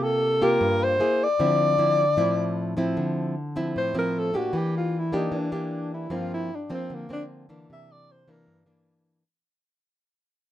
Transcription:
Already playing: C3 A#3 F4 G4
0.03 A4
0.42 A#3 F4 G4 A#4
0.61 G2
0.83 C5
1.00 A#3 E4 G#4
1.24 D5
1.39 D3 F3 C4 E4
1.78 F3 C4 E4
2.17 A2 F3 C4 E4
2.77 F3 C4 E4
2.97 D3
3.56 F3 C4 E4
3.76 A2 C5
3.94 F3 C4 E4 A#4
4.19 A4
4.34 A#3 D4 F#4 G4
4.53 E3
4.58 G4
4.77 F4
4.99 E4
5.12 A#3 D4 D#4 G4
5.32 E3 D4
5.52 A#3 D4 G4
5.93 E4
6.10 G2 F3 A#3 C4
6.15 F4
6.34 E4
6.55 D4
6.70 F3 A#3 C4
6.74 C4
6.90 D3
6.94 A#3
7.09 F3 A#3 C4 D4
7.49 E3 A#3 D4
7.70 C3 E5
7.92 D5
8.11 C5
8.28 E3 A#3 D4 A#4
8.47 G2
8.66 E3 A#3 D4

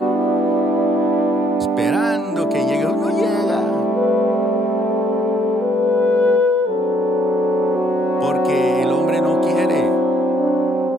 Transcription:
Already playing: G3 B3 D4 F#4
0.15 E4
1.78 D4
2.32 G3 A3 E4
3.42 C4
3.96 B4
4.51 A4
5.61 B4
6.67 F#3 C4 D4 A4
7.75 F#4
8.80 E4
10.38 D4
10.91 G3 D4

